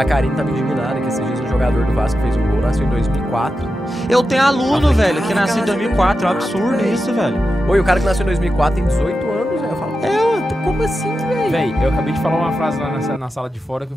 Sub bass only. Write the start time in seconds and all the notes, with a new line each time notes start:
0.06 A1
1.52 A1
2.47 A1
2.62 A1
2.84 G1
2.99 G1
4.82 D2
5.91 G1
7.38 G1
8.84 A1
10.66 D#1
11.76 A1